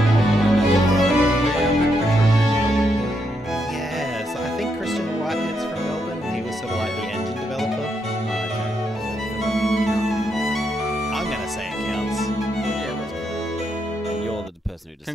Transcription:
Already playing: A1 A2 B3 E4
0.05 E4 G#4 E5
0.16 G#1 G#2 D4 F#4 D5
0.39 C#4 E4 C#5
0.59 C#4 F#4 G#4 G#5
0.63 F#1 F#2 C#4 B4
0.74 A4 C#5 A5
0.86 B4 D5 B5
0.98 C#5 E5 C#6
1.05 B3 D4 F#4 B5
1.09 B1 B2 D4 B4 D5
1.44 A4 C#5 A5
1.51 B3 D4 E4
1.56 E1 E2 D4 G#4 B4 G#5
1.80 F#4 A4 F#5
1.92 G#4 B4 G#5
1.98 A3 C#4 E4
2.03 A1 A2 C#4 A4 C#5 A5
2.50 C#2 C#3
2.97 B1 B2
3.44 E2 B3 E4 G#4 G#5
3.68 B3 E4 G#4 A5
3.91 E2 B3 E4 G#4 B5
4.14 B3 E4 G#4
4.27 A5
4.37 E2 B3 E4 G#4 G#5
4.60 B3 E4 G#4 F#5
4.83 G#2 G#3 B3 E4 G#4 E5
4.96 C#5
5.06 B3 E4 G#4 D#5
5.29 G#2 B3 E4 G#4 E5
5.52 B3 E4 G#4 D#5
5.75 G#2 B3 E4 G#4 C#5
5.98 B3 E4 G#4
6.12 B4
6.21 F#2 A3 F#4 A4 A5
6.44 A3 F#4 A4 B5
6.67 F#2 A3 F#4 A4 C#6
6.90 A3 F#4 A4
7.02 B5
7.12 F#2 A3 F#4 A4 A5
7.35 A3 F#4 A4 G#5
7.58 A2 A3 F#4 A4 F#5
7.71 D#5
7.81 A3 F#4 A4 E5
8.03 A2 A3 F#4 A4 F#5
8.26 A3 F#4 A4 E5
8.49 A2 A3 F#4 A4 D#5
8.72 A3 F#4 A4
8.86 C#5
8.95 C#2 A3 E4 A4 A5
9.18 B5
9.41 A3 E4 A4 C#6
9.77 B5
9.86 A3 E4 A4 A5
10.10 G#5
10.32 D2 F#4 B5
10.55 C#6
10.79 A3 F#4 A4 D6
11.14 C#6
11.25 A3 F#4 A4 B5
11.48 A5
11.71 C#2 A3 E4 A4 E5
11.93 F#5
12.07 G#5
12.17 A3 E4 A4 A5
12.41 G#5
12.54 F#5
12.63 D2 A3 F#4 B4 E5
12.87 D5
12.99 C#5
13.10 E2 G#3 E4 C#5
13.58 G#3 E4 B4
14.05 G#3 E4 B4

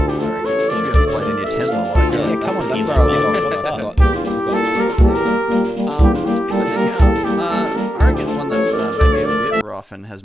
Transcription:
Already playing: D2
0.07 E4 G4, snare
0.17 F3 A3 F4 A4, snare
0.41 A1 A4 C#5, snare
0.58 snare
0.69 F3 A3 A#4 D5, snare
0.83 snare
0.93 D2 A4 D5, kick
1.07 A4 C#5, snare
1.20 F3 A3 A#4 D5, snare
1.44 A1 A4 E5, snare
1.59 snare
1.68 F3 A3 D5 F5, snare
1.84 snare
1.94 D2 F4 A4, kick
2.10 D4 F4, snare
2.20 F3 A3 E4 G4, snare
2.45 A1 F4 A4, snare
2.60 G4 A#4, snare
2.71 F3 A3 F4 A4, snare
2.85 snare
2.95 D2 A4 D5, kick
3.11 snare
3.23 F3 A3
3.37 snare
3.73 F3 A3
3.97 E2 G3 A#3 E4 G4, kick
4.12 D4 F4, snare
4.23 G3 A#3 E4 G4, snare
4.47 A#2 G3 A#3, snare
4.53 E4 A4
4.63 snare
4.74 G3 A#3 G4, snare
4.80 A#4
4.88 F4, snare
4.92 A4
4.98 E2 G3 A#3 G4, kick
5.03 A#4
5.13 snare
5.24 G3 A#3, snare
5.49 A#2 G3 A#3, snare
5.63 snare
5.75 G3 A#3, snare
5.89 snare
5.97 E2 G3 A#3 E4, kick
6.03 G4
6.13 D4 F4, snare
6.23 G3 A#3 E4 G4, snare
6.47 A#2 G3 A#3 E4 A4, snare
6.64 snare
6.72 G3 G4 A#4, snare
6.76 A#3
6.86 G4
6.90 A#4, snare
6.98 E2 G3 A#3 E4 A4, kick
7.14 snare
7.22 A#3 E4 G4, snare
7.27 G3
7.48 A1 G3 A#3 E4 A4, snare
7.65 snare
7.70 G4
7.75 G3 A#3 A#4, snare
7.97 D2 A3 F4 A4, kick
8.02 F3
8.09 E4
8.14 G4, snare
8.22 F3 F4
8.26 A3 A4, snare
8.47 A1 A4 C#5
8.51 F3 A3, snare
8.66 snare
8.73 F3 A#4 D5
8.77 A3, snare
8.90 snare
8.97 A4 D5
9.01 D2 F3 A3, kick
9.12 A4 C#5, snare
9.22 A#4 D5
9.26 F3 A3, snare
9.47 F3 A4 E5
9.52 A1 A3, snare

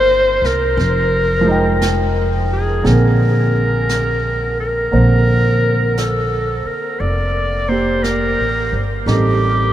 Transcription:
Already playing: G1 D#3 A#3 C4 D4 D#4 F4 C5
0.42 C2, snare
0.46 A#4
0.77 F1, brush sweep, snare
1.41 F3 G#3
1.48 D#4 G5
1.82 brush sweep, snare, hi-hat pedal
2.53 G#4
2.83 A#1 D3 A#3 C4 G#4 A#4, brush sweep, snare
3.89 brush sweep, snare, hi-hat pedal
4.60 A#4
4.91 A#1 D3 A#3 C4 C5, brush sweep
5.98 A4, brush sweep, snare, hi-hat pedal
6.65 A#4, muted upright bass stroke
7.00 F1 D5, brush sweep
7.68 A#3 G4 C5
8.03 A#4, brush sweep, snare, hi-hat pedal
8.39 A1
8.72 G1
9.06 A1 G3 C4 D#4 G4 A4, brush sweep, snare

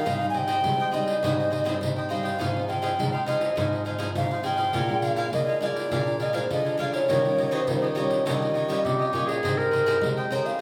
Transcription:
Already playing: F5
0.05 G#2 G3 C4 D#4 G#4 C5 D#5 G5, pandeiro
0.21 G3 C4 D#4, pandeiro
0.30 G#4 G#5
0.34 C5 D#5 G5, pandeiro
0.48 G#4 C5 D#5 G5, pandeiro
0.64 D#3 G3 G#3 C4 D#4, pandeiro
0.80 C5 D#5 G5, pandeiro
0.92 G3 C4 D#4 G#4 C5 D#5 G5, pandeiro
1.08 pandeiro
1.22 G#2 G3 C4 D#4 G#4 C5 D#5 G5, pandeiro
1.40 pandeiro
1.50 G#4 C5 D#5 G5, pandeiro
1.64 G3 C4 D#4 G#4 C5 D#5 G5, pandeiro
1.81 G#2 D#3 D#5, pandeiro
1.96 C5 D#5 G5, pandeiro
2.09 G3 C4 D#4 G#4 C5 D#5 F5 G5, pandeiro
2.23 C5 D#5 G5, pandeiro
2.39 G#2 F3 C4 D#4 G#4 C5 F5, pandeiro
2.56 F3 C4 D#4, pandeiro
2.67 D#4 G#4 C5 F5 G5, pandeiro
2.82 D#4 G#4 C5 F5, pandeiro
2.99 G#2 F3 G#3 C4 D#4, pandeiro
3.12 G#4 C5 F5, pandeiro
3.26 F3 C4 D#4 G#4 C5 D#5 F5, pandeiro
3.41 pandeiro
3.56 G#2 F3 C4 D#4 G#4 C5 F5, pandeiro
3.73 pandeiro
3.85 D#4 G#4 C5 F5, pandeiro
3.98 F3 C4 D#4 G#4 C5 F5, pandeiro
4.15 G#2 F5, pandeiro
4.31 G#4 C5 F5, pandeiro
4.43 F3 C4 D#4 G#4 C5 F5 G5, pandeiro
4.56 G#4 C5 F5, pandeiro
4.73 A#2 G#3 D4 F4 A#4 F5 G#5, pandeiro
4.89 G#3 D4 F4, pandeiro
5.02 D4 A#4 F5 G#5, pandeiro
5.16 D4 A#4 F5 G#5, pandeiro
5.33 F3 G#3 A#3 D4 F4 D#5, pandeiro
5.47 A#4 F5 G#5, pandeiro
5.61 G#3 D4 F4 A#4 D#5 F5 G#5, pandeiro
5.66 D5
5.76 pandeiro
5.91 A#2 G#3 D4 F4 A#4 F5 G#5, pandeiro
6.07 pandeiro
6.19 D4 A#4 D#5 F5 G#5, pandeiro
6.33 G#3 D4 F4 A#4 C5 F5 G#5, pandeiro
6.51 D3 F3 D#5, pandeiro
6.65 A#4 F5 G#5, pandeiro
6.78 G#3 D4 F4 A#4 F5 G#5, pandeiro
6.92 A#4 C#5 F5 G#5, pandeiro
7.08 D#3 G3 C#4 D#4 F4 G4 C#5 D#5, pandeiro
7.24 G3 C#4 F4, pandeiro
7.38 D#4 G4 C#5 D#5, pandeiro
7.51 D#4 G4 C5 C#5 D#5, pandeiro
7.67 A#2 D#3 G3 C#4 F4, pandeiro
7.82 G4 C#5 D#5, pandeiro
7.95 G3 C#4 D#4 F4 G4 C#5 D5 D#5, pandeiro
8.02 C#5
8.10 pandeiro
8.25 D#3 G3 C#4 D#4 F4 G4 C#5 D#5, pandeiro
8.42 pandeiro
8.54 D#4 G4 C#5 D#5, pandeiro
8.68 G3 C#4 D#4 F4 G4 C#5 D#5, pandeiro
8.84 A#2 C3 G4, pandeiro
8.99 G4 C#5 D#5, pandeiro
9.13 A#2 G3 C#4 D#4 F4 G4 C#5 D#5, pandeiro
9.27 G4 G#4 C#5 D#5, pandeiro
9.43 G#2 G#3 C4 G4 G#4 A#4 C5 D#5 G5, pandeiro
9.57 C4 G4 A#4, pandeiro
9.71 G#4 C5 D#5 G5, pandeiro
9.86 G#4 C5 D#5 G5, pandeiro
10.01 D#3 G#3 C4 G4 A#4, pandeiro
10.17 C5 D#5 G5, pandeiro
10.31 C4 G4 G#4 A#4 C5 C#5 D#5 G5, pandeiro
10.46 F5, pandeiro

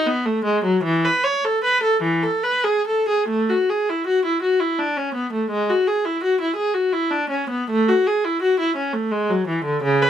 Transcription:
0.06 B3
0.26 A3
0.45 G#3
0.64 F#3
0.83 E3
1.05 B4
1.24 C#5
1.45 A4
1.64 B4
1.83 A4
2.02 E3
2.23 A4
2.43 B4
2.64 G#4
2.87 A4
3.08 G#4
3.28 A3
3.49 F#4
3.70 G#4
3.89 E4
4.07 F#4
4.25 E4
4.42 F#4
4.60 E4
4.79 D4
4.97 C#4
5.15 B3
5.33 A3
5.50 G#3
5.69 F#4
5.87 G#4
6.05 E4
6.23 F#4
6.41 E4
6.56 G#4
6.74 F#4
6.93 E4
7.11 D4
7.30 C#4
7.50 B3
7.70 A3
7.89 F#4
8.07 G#4
8.25 E4
8.42 F#4
8.60 E4
8.76 C#4
8.93 A3
9.12 G#3
9.30 F#3
9.47 E3
9.65 D3
9.83 C#3
10.02 B4

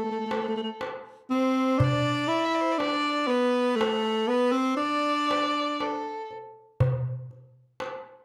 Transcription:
Already playing: A4
0.04 A3
0.11 A3
0.19 A3
0.26 A3
0.31 A3, darbuka tek
0.41 A3
0.48 A3
0.56 A3
0.63 A3
0.81 darbuka tek
1.30 C4 C5, darbuka ka
1.78 D4, darbuka dum
1.83 D5
2.28 E4, darbuka ka
2.45 E5
2.54 D5
2.61 C5
2.72 D5
2.78 D4 D5, darbuka tek
3.27 B3 B4
3.76 A3
3.80 A4, darbuka tek
4.28 B3 B4
4.52 C4
4.57 C5
4.77 D4 D5
4.81 darbuka ka
5.31 darbuka tek
5.80 A4, darbuka tek
6.31 darbuka ka
6.80 darbuka dum
7.31 darbuka ka
7.80 darbuka tek

